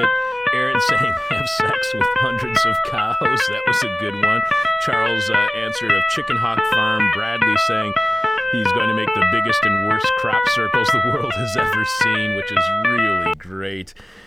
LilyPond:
\new Staff \with { instrumentName = "Clean electric guitar" } { \time 6/8 \key a \minor \tempo 4. = 72 c''8 b'16 d''8 b'16 e''8 d''16 e''8 a'16 | c''8 b'16 c''8 a'16 e''8 d''16 e''8 a'16 | c''8 b'16 d''8 b'16 e''8 d''16 e''8 a'16 | c''8 b'16 d''8 b'16 e''8 d''16 e''8 a'16 |
c''8 b'16 d''8 b'16 e''8 d''16 e''8 a'16 | c''8 b'16 c''8 a'16 e''8 d''16 e''8 a'16 | c''8 b'16 d''8 b'16 e''8 d''16 e''8 a'16 | c''8 b'16 d''8 b'16 e''8 d''16 e''8 a'16 | }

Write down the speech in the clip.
it. Aaron saying, have sex with hundreds of cows. That was a good one. Charles' uh, answer of Chicken Hawk Farm. Bradley saying, He's going to make the biggest and worst crop circles the world has ever seen, which is really great.